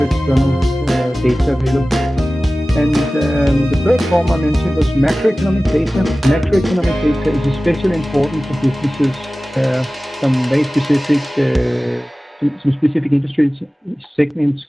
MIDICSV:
0, 0, Header, 1, 7, 480
1, 0, Start_track
1, 0, Key_signature, -4, "major"
1, 0, Tempo, 518135
1, 338, Time_signature, 4, 2, 24, 8
1, 3219, Tempo, 545951
1, 5139, Tempo, 588813
1, 6099, Tempo, 608519
1, 12255, End_track
2, 0, Start_track
2, 0, Title_t, "Violin section"
2, 0, Program_c, 0, 48
2, 0, Note_on_c, 0, 72, 92
2, 0, Note_on_c, 0, 84, 104
2, 1735, Note_off_c, 0, 72, 0
2, 1737, Note_off_c, 0, 84, 0
2, 2002, Note_on_c, 0, 75, 85
2, 2009, Note_on_c, 0, 87, 101
2, 5572, Note_off_c, 0, 75, 0
2, 5575, Note_off_c, 0, 87, 0
2, 6094, Note_on_c, 0, 84, 94
2, 6096, Note_on_c, 0, 68, 87
2, 6096, Note_on_c, 0, 75, 87
2, 9880, Note_off_c, 0, 84, 0
2, 9881, Note_off_c, 0, 68, 0
2, 9881, Note_off_c, 0, 75, 0
2, 12255, End_track
3, 0, Start_track
3, 0, Title_t, "Clean electric guitar"
3, 0, Program_c, 1, 27
3, 822, Note_on_c, 1, 68, 82
3, 830, Note_on_c, 1, 72, 79
3, 833, Note_on_c, 1, 77, 84
3, 928, Note_off_c, 1, 68, 0
3, 932, Note_off_c, 1, 72, 0
3, 934, Note_off_c, 1, 77, 0
3, 1778, Note_on_c, 1, 68, 82
3, 1786, Note_on_c, 1, 72, 90
3, 1790, Note_on_c, 1, 77, 100
3, 1885, Note_off_c, 1, 68, 0
3, 1889, Note_off_c, 1, 72, 0
3, 1891, Note_off_c, 1, 77, 0
3, 2731, Note_on_c, 1, 67, 76
3, 2737, Note_on_c, 1, 70, 86
3, 2742, Note_on_c, 1, 75, 86
3, 2842, Note_off_c, 1, 67, 0
3, 2845, Note_off_c, 1, 70, 0
3, 2847, Note_off_c, 1, 75, 0
3, 3685, Note_on_c, 1, 67, 95
3, 3692, Note_on_c, 1, 70, 100
3, 3697, Note_on_c, 1, 75, 103
3, 3791, Note_off_c, 1, 67, 0
3, 3794, Note_off_c, 1, 70, 0
3, 3797, Note_off_c, 1, 75, 0
3, 4642, Note_on_c, 1, 67, 80
3, 4648, Note_on_c, 1, 70, 89
3, 4654, Note_on_c, 1, 75, 101
3, 4753, Note_off_c, 1, 67, 0
3, 4756, Note_off_c, 1, 70, 0
3, 4759, Note_off_c, 1, 75, 0
3, 5615, Note_on_c, 1, 67, 86
3, 5620, Note_on_c, 1, 70, 90
3, 5623, Note_on_c, 1, 75, 92
3, 5721, Note_off_c, 1, 67, 0
3, 5724, Note_off_c, 1, 70, 0
3, 5725, Note_off_c, 1, 75, 0
3, 6088, Note_on_c, 1, 68, 76
3, 6110, Note_on_c, 1, 72, 80
3, 6127, Note_on_c, 1, 75, 90
3, 9909, Note_off_c, 1, 68, 0
3, 9919, Note_off_c, 1, 72, 0
3, 9928, Note_off_c, 1, 75, 0
3, 12255, End_track
4, 0, Start_track
4, 0, Title_t, "Reed electric piano"
4, 0, Program_c, 2, 4
4, 0, Note_on_c, 2, 60, 89
4, 0, Note_on_c, 2, 65, 83
4, 0, Note_on_c, 2, 68, 81
4, 0, Note_on_c, 2, 77, 104
4, 124, Note_off_c, 2, 60, 0
4, 129, Note_off_c, 2, 65, 0
4, 132, Note_off_c, 2, 68, 0
4, 134, Note_off_c, 2, 77, 0
4, 330, Note_on_c, 2, 60, 118
4, 336, Note_on_c, 2, 65, 94
4, 340, Note_on_c, 2, 68, 100
4, 350, Note_on_c, 2, 77, 122
4, 604, Note_off_c, 2, 60, 0
4, 607, Note_off_c, 2, 65, 0
4, 609, Note_off_c, 2, 68, 0
4, 614, Note_off_c, 2, 77, 0
4, 811, Note_on_c, 2, 60, 92
4, 818, Note_on_c, 2, 65, 77
4, 823, Note_on_c, 2, 68, 83
4, 829, Note_on_c, 2, 77, 98
4, 1084, Note_off_c, 2, 60, 0
4, 1087, Note_off_c, 2, 65, 0
4, 1090, Note_off_c, 2, 68, 0
4, 1093, Note_off_c, 2, 77, 0
4, 1288, Note_on_c, 2, 60, 102
4, 1297, Note_on_c, 2, 65, 95
4, 1303, Note_on_c, 2, 68, 90
4, 1308, Note_on_c, 2, 77, 117
4, 1427, Note_off_c, 2, 60, 0
4, 1431, Note_off_c, 2, 65, 0
4, 1435, Note_off_c, 2, 68, 0
4, 1437, Note_off_c, 2, 77, 0
4, 1531, Note_on_c, 2, 60, 80
4, 1539, Note_on_c, 2, 65, 76
4, 1544, Note_on_c, 2, 68, 79
4, 1551, Note_on_c, 2, 77, 95
4, 1668, Note_off_c, 2, 60, 0
4, 1672, Note_off_c, 2, 65, 0
4, 1675, Note_off_c, 2, 68, 0
4, 1678, Note_off_c, 2, 77, 0
4, 1770, Note_on_c, 2, 60, 93
4, 1776, Note_on_c, 2, 65, 80
4, 1782, Note_on_c, 2, 68, 84
4, 1788, Note_on_c, 2, 77, 102
4, 2008, Note_on_c, 2, 58, 96
4, 2012, Note_off_c, 2, 60, 0
4, 2014, Note_on_c, 2, 63, 87
4, 2015, Note_off_c, 2, 65, 0
4, 2018, Note_off_c, 2, 68, 0
4, 2020, Note_on_c, 2, 51, 81
4, 2021, Note_off_c, 2, 77, 0
4, 2021, Note_on_c, 2, 67, 83
4, 2028, Note_on_c, 2, 75, 116
4, 2587, Note_off_c, 2, 58, 0
4, 2590, Note_off_c, 2, 63, 0
4, 2593, Note_off_c, 2, 67, 0
4, 2597, Note_off_c, 2, 75, 0
4, 2700, Note_off_c, 2, 51, 0
4, 2736, Note_on_c, 2, 58, 90
4, 2739, Note_on_c, 2, 63, 83
4, 2742, Note_on_c, 2, 67, 77
4, 2750, Note_on_c, 2, 75, 95
4, 3007, Note_off_c, 2, 58, 0
4, 3009, Note_off_c, 2, 63, 0
4, 3011, Note_off_c, 2, 67, 0
4, 3015, Note_off_c, 2, 75, 0
4, 3215, Note_on_c, 2, 58, 90
4, 3220, Note_on_c, 2, 63, 92
4, 3225, Note_on_c, 2, 67, 88
4, 3232, Note_on_c, 2, 72, 109
4, 3348, Note_off_c, 2, 58, 0
4, 3350, Note_off_c, 2, 63, 0
4, 3352, Note_off_c, 2, 67, 0
4, 3356, Note_off_c, 2, 72, 0
4, 3450, Note_on_c, 2, 58, 82
4, 3452, Note_on_c, 2, 63, 74
4, 3458, Note_on_c, 2, 67, 75
4, 3464, Note_on_c, 2, 75, 93
4, 3582, Note_off_c, 2, 58, 0
4, 3583, Note_off_c, 2, 63, 0
4, 3586, Note_off_c, 2, 67, 0
4, 3589, Note_off_c, 2, 75, 0
4, 3675, Note_on_c, 2, 58, 92
4, 3680, Note_on_c, 2, 63, 80
4, 3687, Note_on_c, 2, 67, 87
4, 3691, Note_on_c, 2, 75, 96
4, 3918, Note_on_c, 2, 51, 83
4, 3946, Note_off_c, 2, 58, 0
4, 3948, Note_off_c, 2, 63, 0
4, 3952, Note_off_c, 2, 67, 0
4, 3953, Note_off_c, 2, 75, 0
4, 4150, Note_on_c, 2, 58, 112
4, 4157, Note_on_c, 2, 63, 102
4, 4164, Note_on_c, 2, 67, 97
4, 4168, Note_on_c, 2, 75, 127
4, 4425, Note_off_c, 2, 58, 0
4, 4429, Note_off_c, 2, 63, 0
4, 4432, Note_off_c, 2, 67, 0
4, 4434, Note_off_c, 2, 75, 0
4, 4606, Note_off_c, 2, 51, 0
4, 4637, Note_on_c, 2, 58, 83
4, 4643, Note_on_c, 2, 63, 80
4, 4647, Note_on_c, 2, 67, 79
4, 4653, Note_on_c, 2, 75, 98
4, 4917, Note_off_c, 2, 58, 0
4, 4920, Note_off_c, 2, 63, 0
4, 4922, Note_off_c, 2, 67, 0
4, 4925, Note_off_c, 2, 75, 0
4, 5128, Note_on_c, 2, 58, 90
4, 5132, Note_on_c, 2, 63, 79
4, 5143, Note_on_c, 2, 67, 84
4, 5145, Note_on_c, 2, 75, 111
4, 5265, Note_off_c, 2, 58, 0
4, 5267, Note_off_c, 2, 63, 0
4, 5272, Note_off_c, 2, 67, 0
4, 5273, Note_off_c, 2, 75, 0
4, 5370, Note_on_c, 2, 58, 79
4, 5373, Note_on_c, 2, 63, 72
4, 5379, Note_on_c, 2, 67, 71
4, 5382, Note_on_c, 2, 75, 88
4, 5505, Note_off_c, 2, 58, 0
4, 5506, Note_off_c, 2, 63, 0
4, 5509, Note_off_c, 2, 67, 0
4, 5511, Note_off_c, 2, 75, 0
4, 5607, Note_on_c, 2, 58, 85
4, 5611, Note_on_c, 2, 63, 80
4, 5618, Note_on_c, 2, 67, 83
4, 5622, Note_on_c, 2, 75, 100
4, 5881, Note_off_c, 2, 58, 0
4, 5884, Note_off_c, 2, 63, 0
4, 5887, Note_off_c, 2, 67, 0
4, 5889, Note_off_c, 2, 75, 0
4, 6070, Note_on_c, 2, 60, 80
4, 6099, Note_on_c, 2, 44, 82
4, 6100, Note_on_c, 2, 68, 79
4, 6130, Note_on_c, 2, 75, 85
4, 9868, Note_off_c, 2, 60, 0
4, 9882, Note_off_c, 2, 44, 0
4, 9882, Note_off_c, 2, 68, 0
4, 9898, Note_off_c, 2, 75, 0
4, 12255, End_track
5, 0, Start_track
5, 0, Title_t, "Clean electric guitar"
5, 0, Program_c, 3, 27
5, 103, Note_on_c, 3, 63, 69
5, 263, Note_off_c, 3, 63, 0
5, 342, Note_on_c, 3, 65, 82
5, 503, Note_off_c, 3, 65, 0
5, 587, Note_on_c, 3, 65, 70
5, 746, Note_off_c, 3, 65, 0
5, 1064, Note_on_c, 3, 63, 84
5, 1224, Note_off_c, 3, 63, 0
5, 1545, Note_on_c, 3, 60, 74
5, 1704, Note_off_c, 3, 60, 0
5, 2023, Note_on_c, 3, 60, 72
5, 2182, Note_off_c, 3, 60, 0
5, 2258, Note_on_c, 3, 63, 75
5, 2419, Note_off_c, 3, 63, 0
5, 2498, Note_on_c, 3, 58, 73
5, 2659, Note_off_c, 3, 58, 0
5, 2744, Note_on_c, 3, 58, 81
5, 3195, Note_off_c, 3, 58, 0
5, 3221, Note_on_c, 3, 60, 78
5, 3658, Note_off_c, 3, 60, 0
5, 3922, Note_on_c, 3, 58, 76
5, 4083, Note_off_c, 3, 58, 0
5, 4158, Note_on_c, 3, 63, 85
5, 4321, Note_off_c, 3, 63, 0
5, 4398, Note_on_c, 3, 63, 78
5, 4563, Note_off_c, 3, 63, 0
5, 4894, Note_on_c, 3, 60, 89
5, 5060, Note_off_c, 3, 60, 0
5, 5370, Note_on_c, 3, 58, 67
5, 5532, Note_off_c, 3, 58, 0
5, 5853, Note_on_c, 3, 58, 71
5, 6019, Note_off_c, 3, 58, 0
5, 6094, Note_on_c, 3, 56, 76
5, 9880, Note_off_c, 3, 56, 0
5, 12255, End_track
6, 0, Start_track
6, 0, Title_t, "Fingered electric bass"
6, 0, Program_c, 4, 33
6, 104, Note_on_c, 4, 39, 96
6, 308, Note_off_c, 4, 39, 0
6, 343, Note_on_c, 4, 41, 112
6, 547, Note_off_c, 4, 41, 0
6, 579, Note_on_c, 4, 36, 86
6, 888, Note_off_c, 4, 36, 0
6, 1060, Note_on_c, 4, 34, 88
6, 1162, Note_off_c, 4, 34, 0
6, 1186, Note_on_c, 4, 32, 98
6, 1285, Note_off_c, 4, 32, 0
6, 1295, Note_on_c, 4, 36, 108
6, 1604, Note_off_c, 4, 36, 0
6, 1658, Note_on_c, 4, 34, 96
6, 1780, Note_off_c, 4, 34, 0
6, 1780, Note_on_c, 4, 36, 90
6, 1984, Note_off_c, 4, 36, 0
6, 2024, Note_on_c, 4, 39, 96
6, 2432, Note_off_c, 4, 39, 0
6, 2495, Note_on_c, 4, 34, 88
6, 2805, Note_off_c, 4, 34, 0
6, 2975, Note_on_c, 4, 39, 71
6, 3080, Note_off_c, 4, 39, 0
6, 3099, Note_on_c, 4, 36, 94
6, 3203, Note_off_c, 4, 36, 0
6, 3217, Note_on_c, 4, 34, 100
6, 3417, Note_off_c, 4, 34, 0
6, 3450, Note_on_c, 4, 41, 93
6, 3927, Note_on_c, 4, 37, 96
6, 3940, Note_off_c, 4, 41, 0
6, 4128, Note_off_c, 4, 37, 0
6, 4163, Note_on_c, 4, 39, 99
6, 4368, Note_off_c, 4, 39, 0
6, 4397, Note_on_c, 4, 34, 94
6, 4713, Note_off_c, 4, 34, 0
6, 4890, Note_on_c, 4, 39, 81
6, 4996, Note_off_c, 4, 39, 0
6, 5013, Note_on_c, 4, 36, 99
6, 5120, Note_off_c, 4, 36, 0
6, 5137, Note_on_c, 4, 34, 102
6, 5441, Note_off_c, 4, 34, 0
6, 5491, Note_on_c, 4, 37, 97
6, 5594, Note_off_c, 4, 37, 0
6, 5609, Note_on_c, 4, 36, 89
6, 5818, Note_off_c, 4, 36, 0
6, 5850, Note_on_c, 4, 31, 95
6, 5956, Note_off_c, 4, 31, 0
6, 6099, Note_on_c, 4, 32, 96
6, 9882, Note_off_c, 4, 32, 0
6, 12255, End_track
7, 0, Start_track
7, 0, Title_t, "Drums"
7, 100, Note_on_c, 9, 54, 67
7, 102, Note_on_c, 9, 42, 84
7, 104, Note_on_c, 9, 36, 102
7, 193, Note_off_c, 9, 54, 0
7, 195, Note_off_c, 9, 42, 0
7, 197, Note_off_c, 9, 36, 0
7, 339, Note_on_c, 9, 54, 62
7, 341, Note_on_c, 9, 36, 120
7, 341, Note_on_c, 9, 42, 93
7, 432, Note_off_c, 9, 54, 0
7, 433, Note_off_c, 9, 42, 0
7, 434, Note_off_c, 9, 36, 0
7, 577, Note_on_c, 9, 36, 102
7, 580, Note_on_c, 9, 42, 96
7, 587, Note_on_c, 9, 54, 65
7, 669, Note_off_c, 9, 36, 0
7, 672, Note_off_c, 9, 42, 0
7, 680, Note_off_c, 9, 54, 0
7, 820, Note_on_c, 9, 42, 91
7, 822, Note_on_c, 9, 39, 102
7, 822, Note_on_c, 9, 54, 90
7, 828, Note_on_c, 9, 38, 110
7, 912, Note_off_c, 9, 42, 0
7, 914, Note_off_c, 9, 39, 0
7, 914, Note_off_c, 9, 54, 0
7, 920, Note_off_c, 9, 38, 0
7, 1059, Note_on_c, 9, 42, 71
7, 1066, Note_on_c, 9, 54, 56
7, 1152, Note_off_c, 9, 42, 0
7, 1159, Note_off_c, 9, 54, 0
7, 1184, Note_on_c, 9, 38, 38
7, 1277, Note_off_c, 9, 38, 0
7, 1294, Note_on_c, 9, 36, 94
7, 1298, Note_on_c, 9, 42, 83
7, 1305, Note_on_c, 9, 54, 40
7, 1387, Note_off_c, 9, 36, 0
7, 1391, Note_off_c, 9, 42, 0
7, 1398, Note_off_c, 9, 54, 0
7, 1538, Note_on_c, 9, 42, 79
7, 1630, Note_off_c, 9, 42, 0
7, 1777, Note_on_c, 9, 39, 100
7, 1777, Note_on_c, 9, 54, 106
7, 1779, Note_on_c, 9, 42, 87
7, 1781, Note_on_c, 9, 38, 98
7, 1870, Note_off_c, 9, 39, 0
7, 1870, Note_off_c, 9, 54, 0
7, 1872, Note_off_c, 9, 42, 0
7, 1873, Note_off_c, 9, 38, 0
7, 2019, Note_on_c, 9, 54, 58
7, 2024, Note_on_c, 9, 36, 98
7, 2027, Note_on_c, 9, 42, 78
7, 2111, Note_off_c, 9, 54, 0
7, 2116, Note_off_c, 9, 36, 0
7, 2120, Note_off_c, 9, 42, 0
7, 2256, Note_on_c, 9, 54, 60
7, 2260, Note_on_c, 9, 36, 121
7, 2262, Note_on_c, 9, 42, 87
7, 2349, Note_off_c, 9, 54, 0
7, 2353, Note_off_c, 9, 36, 0
7, 2355, Note_off_c, 9, 42, 0
7, 2494, Note_on_c, 9, 36, 108
7, 2498, Note_on_c, 9, 54, 60
7, 2501, Note_on_c, 9, 42, 90
7, 2587, Note_off_c, 9, 36, 0
7, 2590, Note_off_c, 9, 54, 0
7, 2594, Note_off_c, 9, 42, 0
7, 2728, Note_on_c, 9, 39, 93
7, 2728, Note_on_c, 9, 54, 94
7, 2736, Note_on_c, 9, 42, 103
7, 2744, Note_on_c, 9, 38, 106
7, 2820, Note_off_c, 9, 39, 0
7, 2820, Note_off_c, 9, 54, 0
7, 2828, Note_off_c, 9, 42, 0
7, 2836, Note_off_c, 9, 38, 0
7, 2974, Note_on_c, 9, 54, 50
7, 2975, Note_on_c, 9, 42, 61
7, 3067, Note_off_c, 9, 54, 0
7, 3068, Note_off_c, 9, 42, 0
7, 3215, Note_on_c, 9, 36, 97
7, 3220, Note_on_c, 9, 42, 78
7, 3303, Note_off_c, 9, 36, 0
7, 3308, Note_off_c, 9, 42, 0
7, 3445, Note_on_c, 9, 54, 37
7, 3447, Note_on_c, 9, 42, 70
7, 3449, Note_on_c, 9, 36, 92
7, 3533, Note_off_c, 9, 54, 0
7, 3535, Note_off_c, 9, 42, 0
7, 3537, Note_off_c, 9, 36, 0
7, 3680, Note_on_c, 9, 39, 97
7, 3680, Note_on_c, 9, 54, 97
7, 3685, Note_on_c, 9, 42, 79
7, 3686, Note_on_c, 9, 38, 99
7, 3768, Note_off_c, 9, 39, 0
7, 3768, Note_off_c, 9, 54, 0
7, 3773, Note_off_c, 9, 42, 0
7, 3774, Note_off_c, 9, 38, 0
7, 3918, Note_on_c, 9, 54, 61
7, 3926, Note_on_c, 9, 36, 90
7, 3927, Note_on_c, 9, 42, 80
7, 4006, Note_off_c, 9, 54, 0
7, 4014, Note_off_c, 9, 36, 0
7, 4015, Note_off_c, 9, 42, 0
7, 4156, Note_on_c, 9, 54, 58
7, 4160, Note_on_c, 9, 42, 86
7, 4161, Note_on_c, 9, 36, 112
7, 4244, Note_off_c, 9, 54, 0
7, 4248, Note_off_c, 9, 42, 0
7, 4249, Note_off_c, 9, 36, 0
7, 4398, Note_on_c, 9, 36, 102
7, 4403, Note_on_c, 9, 54, 63
7, 4404, Note_on_c, 9, 42, 84
7, 4486, Note_off_c, 9, 36, 0
7, 4491, Note_off_c, 9, 54, 0
7, 4492, Note_off_c, 9, 42, 0
7, 4641, Note_on_c, 9, 39, 93
7, 4641, Note_on_c, 9, 54, 86
7, 4643, Note_on_c, 9, 42, 97
7, 4651, Note_on_c, 9, 38, 96
7, 4729, Note_off_c, 9, 39, 0
7, 4729, Note_off_c, 9, 54, 0
7, 4731, Note_off_c, 9, 42, 0
7, 4739, Note_off_c, 9, 38, 0
7, 4889, Note_on_c, 9, 54, 51
7, 4890, Note_on_c, 9, 42, 69
7, 4977, Note_off_c, 9, 54, 0
7, 4978, Note_off_c, 9, 42, 0
7, 5135, Note_on_c, 9, 36, 94
7, 5143, Note_on_c, 9, 38, 62
7, 5216, Note_off_c, 9, 36, 0
7, 5225, Note_off_c, 9, 38, 0
7, 5299, Note_on_c, 9, 38, 52
7, 5375, Note_on_c, 9, 54, 35
7, 5380, Note_off_c, 9, 38, 0
7, 5455, Note_on_c, 9, 38, 71
7, 5456, Note_off_c, 9, 54, 0
7, 5537, Note_off_c, 9, 38, 0
7, 5612, Note_on_c, 9, 39, 103
7, 5612, Note_on_c, 9, 54, 95
7, 5693, Note_off_c, 9, 39, 0
7, 5693, Note_off_c, 9, 54, 0
7, 5769, Note_on_c, 9, 43, 88
7, 5848, Note_on_c, 9, 54, 63
7, 5850, Note_off_c, 9, 43, 0
7, 5930, Note_off_c, 9, 54, 0
7, 5939, Note_on_c, 9, 38, 94
7, 6020, Note_off_c, 9, 38, 0
7, 6099, Note_on_c, 9, 36, 98
7, 6099, Note_on_c, 9, 49, 83
7, 6099, Note_on_c, 9, 54, 79
7, 6178, Note_off_c, 9, 36, 0
7, 6178, Note_off_c, 9, 49, 0
7, 6178, Note_off_c, 9, 54, 0
7, 6341, Note_on_c, 9, 57, 48
7, 6420, Note_off_c, 9, 57, 0
7, 6422, Note_on_c, 9, 51, 53
7, 6498, Note_on_c, 9, 57, 50
7, 6501, Note_off_c, 9, 51, 0
7, 6576, Note_on_c, 9, 51, 51
7, 6577, Note_off_c, 9, 57, 0
7, 6652, Note_on_c, 9, 57, 47
7, 6654, Note_off_c, 9, 51, 0
7, 6731, Note_off_c, 9, 57, 0
7, 6736, Note_on_c, 9, 51, 52
7, 6813, Note_on_c, 9, 57, 48
7, 6814, Note_off_c, 9, 51, 0
7, 6892, Note_off_c, 9, 57, 0
7, 6892, Note_on_c, 9, 51, 47
7, 6968, Note_on_c, 9, 57, 61
7, 6971, Note_off_c, 9, 51, 0
7, 7046, Note_on_c, 9, 51, 64
7, 7047, Note_off_c, 9, 57, 0
7, 7124, Note_off_c, 9, 51, 0
7, 7128, Note_on_c, 9, 57, 58
7, 7201, Note_on_c, 9, 51, 60
7, 7207, Note_off_c, 9, 57, 0
7, 7280, Note_off_c, 9, 51, 0
7, 7281, Note_on_c, 9, 57, 50
7, 7359, Note_off_c, 9, 57, 0
7, 7360, Note_on_c, 9, 51, 55
7, 7437, Note_on_c, 9, 57, 57
7, 7438, Note_off_c, 9, 51, 0
7, 7516, Note_off_c, 9, 57, 0
7, 7519, Note_on_c, 9, 51, 59
7, 7598, Note_off_c, 9, 51, 0
7, 7601, Note_on_c, 9, 57, 58
7, 7676, Note_on_c, 9, 51, 65
7, 7679, Note_off_c, 9, 57, 0
7, 7755, Note_off_c, 9, 51, 0
7, 7757, Note_on_c, 9, 57, 57
7, 7835, Note_off_c, 9, 57, 0
7, 7836, Note_on_c, 9, 51, 71
7, 7914, Note_on_c, 9, 57, 68
7, 7915, Note_off_c, 9, 51, 0
7, 7992, Note_on_c, 9, 51, 68
7, 7993, Note_off_c, 9, 57, 0
7, 8068, Note_on_c, 9, 57, 72
7, 8071, Note_off_c, 9, 51, 0
7, 8147, Note_off_c, 9, 57, 0
7, 8148, Note_on_c, 9, 51, 72
7, 8226, Note_on_c, 9, 57, 77
7, 8227, Note_off_c, 9, 51, 0
7, 8305, Note_off_c, 9, 57, 0
7, 8308, Note_on_c, 9, 51, 79
7, 8387, Note_off_c, 9, 51, 0
7, 8387, Note_on_c, 9, 57, 81
7, 8465, Note_off_c, 9, 57, 0
7, 8466, Note_on_c, 9, 51, 86
7, 8545, Note_off_c, 9, 51, 0
7, 8547, Note_on_c, 9, 57, 80
7, 8622, Note_on_c, 9, 51, 79
7, 8626, Note_off_c, 9, 57, 0
7, 8701, Note_off_c, 9, 51, 0
7, 8703, Note_on_c, 9, 57, 84
7, 8781, Note_on_c, 9, 51, 73
7, 8782, Note_off_c, 9, 57, 0
7, 8859, Note_on_c, 9, 57, 94
7, 8860, Note_off_c, 9, 51, 0
7, 8938, Note_off_c, 9, 57, 0
7, 8941, Note_on_c, 9, 51, 90
7, 9018, Note_on_c, 9, 57, 83
7, 9020, Note_off_c, 9, 51, 0
7, 9097, Note_off_c, 9, 57, 0
7, 9099, Note_on_c, 9, 51, 83
7, 9177, Note_on_c, 9, 57, 89
7, 9178, Note_off_c, 9, 51, 0
7, 9256, Note_off_c, 9, 57, 0
7, 9261, Note_on_c, 9, 51, 88
7, 9338, Note_on_c, 9, 57, 92
7, 9340, Note_off_c, 9, 51, 0
7, 9417, Note_off_c, 9, 57, 0
7, 9417, Note_on_c, 9, 51, 92
7, 9495, Note_on_c, 9, 57, 83
7, 9496, Note_off_c, 9, 51, 0
7, 9574, Note_off_c, 9, 57, 0
7, 9576, Note_on_c, 9, 51, 87
7, 9655, Note_off_c, 9, 51, 0
7, 9819, Note_on_c, 9, 36, 110
7, 9821, Note_on_c, 9, 49, 89
7, 9898, Note_off_c, 9, 36, 0
7, 9899, Note_off_c, 9, 49, 0
7, 12255, End_track
0, 0, End_of_file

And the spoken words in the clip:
external uh, data available. And um the third form I mentioned was macroeconomic data. Macroeconomic data is especially important for businesses where some very specific uh, industry segments